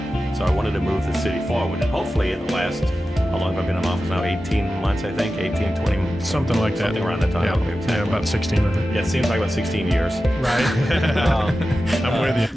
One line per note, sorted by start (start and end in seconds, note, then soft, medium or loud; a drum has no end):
0.00 0.13 D3 medium
0.00 3.13 D3 medium
0.00 0.13 A3 medium
0.00 0.47 A3 medium
0.00 3.13 A3 medium
0.00 0.14 C4 medium
0.00 0.81 C4 medium
0.00 8.52 C4 medium
0.00 8.52 D4 medium
0.00 0.13 F4 medium
0.00 0.14 F4 medium
0.00 3.13 F4 medium
0.00 0.12 A4 medium
0.00 0.50 G5 loud
0.13 0.45 C2 medium
0.13 0.46 C4 soft
0.13 0.47 F4 soft
0.13 1.82 F4 medium
0.13 0.47 A4 soft
0.46 0.95 D2 medium
0.46 0.80 D3 medium
0.46 0.81 A3 medium
0.46 1.14 A3 medium
0.46 0.81 C4 medium
0.46 0.80 F4 medium
0.46 0.79 A4 medium
0.46 1.17 F5 medium
0.46 kick medium
0.46 closed hi-hat medium
0.80 1.48 C4 medium
0.80 1.14 C4 soft
0.80 1.14 F4 soft
0.80 1.14 A4 soft
0.97 1.29 D2 medium
1.13 1.48 D3 medium
1.13 1.48 A3 medium
1.13 2.15 A3 medium
1.13 1.48 C4 medium
1.13 1.48 F4 medium
1.13 1.46 A4 medium
1.13 1.83 E5 medium
1.13 snare medium
1.13 closed hi-hat medium
1.48 1.82 F2 medium
1.48 2.49 C4 medium
1.48 1.81 C4 soft
1.48 1.82 F4 soft
1.48 1.82 A4 medium
1.81 2.79 D2 medium
1.81 2.15 A3 medium
1.81 2.16 C4 medium
1.81 2.83 F4 medium
1.81 2.16 F4 medium
1.81 2.14 A4 medium
1.81 2.51 D5 medium
1.81 kick medium
1.81 closed hi-hat medium
2.15 3.50 A3 medium
2.15 2.49 C4 soft
2.15 2.49 F4 soft
2.15 2.49 A4 soft
2.15 kick medium
2.48 2.83 D3 medium
2.48 2.83 A3 medium
2.48 4.51 C4 medium
2.48 2.83 C4 medium
2.48 2.83 F4 medium
2.48 2.81 A4 medium
2.48 2.83 B4 medium
2.48 snare medium
2.48 closed hi-hat medium
2.82 3.15 E2 medium
2.82 3.17 C4 soft
2.82 3.88 F4 medium
2.82 3.17 F4 soft
2.82 3.16 A4 soft
2.82 3.14 C5 medium
2.82 kick medium
3.16 3.65 F2 medium
3.16 3.84 E3 medium
3.16 3.50 F3 medium
3.16 8.52 A3 medium
3.16 3.51 A3 medium
3.16 3.51 C4 medium
3.16 3.50 E4 medium
3.16 8.52 G4 medium
3.16 8.52 A4 medium
3.16 3.48 A4 medium
3.16 3.80 E5 medium
3.16 kick medium
3.16 closed hi-hat medium
3.50 4.18 A3 medium
3.50 3.83 C4 soft
3.50 3.84 E4 soft
3.50 3.84 A4 soft
3.67 3.83 F2 medium
3.83 5.49 F2 medium
3.83 4.85 E3 medium
3.83 4.17 F3 medium
3.83 4.18 A3 medium
3.83 4.18 C4 medium
3.83 4.18 E4 medium
3.83 4.15 A4 medium
3.83 snare medium
3.83 closed hi-hat medium
4.17 5.19 A3 medium
4.17 4.50 C4 soft
4.17 4.51 A4 soft
4.17 5.22 F5 loud
4.50 4.85 A3 medium
4.50 5.52 C4 medium
4.50 4.85 C4 medium
4.50 4.83 A4 medium
4.50 kick medium
4.50 closed hi-hat medium
4.84 5.86 E3 medium
4.84 5.18 C4 soft
4.84 5.19 A4 soft
4.84 kick medium
5.18 5.52 F3 medium
5.18 5.53 A3 medium
5.18 6.19 A3 medium
5.18 5.53 C4 medium
5.18 5.52 E4 medium
5.18 5.50 A4 medium
5.18 5.54 D5 medium
5.18 snare medium
5.18 closed hi-hat medium
5.52 5.85 E2 medium
5.52 7.21 C4 medium
5.52 5.85 C4 soft
5.52 5.86 E4 soft
5.52 5.86 A4 soft
5.52 5.88 E5 medium
5.85 6.34 F2 medium
5.85 6.53 E3 medium
5.85 6.20 F3 medium
5.85 6.20 A3 medium
5.85 6.20 C4 medium
5.85 6.19 E4 medium
5.85 6.18 A4 medium
5.85 6.56 C5 medium
5.85 kick loud
5.85 closed hi-hat medium
6.19 6.87 A3 medium
6.19 6.52 C4 soft
6.19 6.53 E4 soft
6.19 6.53 A4 soft
6.37 6.69 F2 medium
6.52 7.55 E3 medium
6.52 6.87 F3 medium
6.52 6.87 A3 medium
6.52 6.87 C4 medium
6.52 6.87 E4 medium
6.52 6.86 A4 medium
6.52 6.86 B4 medium
6.52 snare medium
6.52 closed hi-hat medium
6.87 7.19 A2 medium
6.87 7.88 A3 medium
6.87 7.20 C4 soft
6.87 7.21 E4 soft
6.87 7.21 A4 medium
6.87 7.85 A4 medium
7.21 8.18 F2 medium
7.21 7.55 A3 medium
7.21 8.22 C4 medium
7.21 7.55 C4 soft
7.21 7.55 E4 medium
7.21 7.54 A4 medium
7.21 kick medium
7.21 closed hi-hat medium
7.55 8.55 E3 medium
7.55 7.88 C4 soft
7.55 7.89 E4 soft
7.55 7.89 A4 soft
7.55 kick medium
7.88 8.22 F3 medium
7.88 8.89 A3 medium
7.88 8.22 A3 medium
7.88 8.23 C4 medium
7.88 8.22 E4 medium
7.88 8.21 A4 medium
7.88 snare loud
7.88 closed hi-hat medium
8.22 8.54 E2 medium
8.22 9.23 C4 medium
8.22 8.56 C4 soft
8.22 8.56 E4 soft
8.22 8.56 A4 soft
8.55 9.04 F2 loud
8.55 10.57 E3 medium
8.55 8.89 F3 medium
8.55 8.90 A3 medium
8.55 12.46 A3 medium
8.55 12.46 C4 medium
8.55 8.90 C4 medium
8.55 8.90 E4 medium
8.55 12.46 G4 medium
8.55 12.46 A4 medium
8.55 8.88 A4 medium
8.55 9.26 C5 medium
8.55 kick loud
8.55 closed hi-hat medium
8.89 9.56 A3 medium
8.89 9.23 C4 soft
8.89 9.24 E4 soft
8.89 9.23 A4 medium
9.07 9.23 F2 medium
9.23 10.88 F2 medium
9.23 9.57 A3 medium
9.23 9.89 C4 medium
9.23 9.58 C4 medium
9.23 9.57 E4 medium
9.23 9.56 A4 medium
9.23 9.93 D5 medium
9.23 snare loud
9.23 closed hi-hat medium
9.23 tambourine medium
9.57 10.24 A3 medium
9.57 9.91 C4 soft
9.57 9.91 E4 medium
9.57 9.91 A4 medium
9.90 10.25 F3 medium
9.90 10.25 A3 medium
9.90 11.92 C4 medium
9.90 10.25 C4 medium
9.90 10.24 E4 medium
9.90 10.23 A4 medium
9.90 10.25 E5 medium
9.90 kick medium
9.90 closed hi-hat medium
10.24 10.92 A3 medium
10.24 10.58 C4 soft
10.24 10.59 E4 soft
10.24 10.58 A4 medium
10.24 10.88 C5 medium
10.24 kick medium
10.58 11.25 E3 medium
10.58 10.92 A3 medium
10.58 10.92 C4 medium
10.58 10.92 E4 medium
10.58 10.90 A4 medium
10.58 snare loud
10.58 closed hi-hat medium
10.58 tambourine medium
10.92 11.24 E2 medium
10.92 11.59 A3 medium
10.92 11.25 C4 soft
10.92 11.26 E4 soft
10.92 11.25 A4 medium
11.25 11.74 F2 loud
11.25 12.46 E3 medium
11.25 11.59 F3 medium
11.25 11.59 A3 medium
11.25 11.60 C4 medium
11.25 11.60 E4 medium
11.25 11.58 A4 medium
11.25 11.95 C5 medium
11.25 kick loud
11.25 closed hi-hat medium
11.59 12.27 A3 medium
11.59 11.92 C4 soft
11.59 11.94 E4 soft
11.59 11.93 A4 medium
11.76 12.08 F2 medium
11.92 12.26 A3 medium
11.92 12.46 C4 medium
11.92 12.27 C4 medium
11.92 12.27 E4 medium
11.92 12.25 A4 medium
11.92 12.28 D5 medium
11.92 snare medium
11.92 closed hi-hat medium
11.92 tambourine medium
12.26 12.46 A2 medium
12.26 12.46 A3 medium
12.26 12.46 C4 soft
12.26 12.46 E4 medium
12.26 12.46 A4 medium
12.26 12.46 E5 medium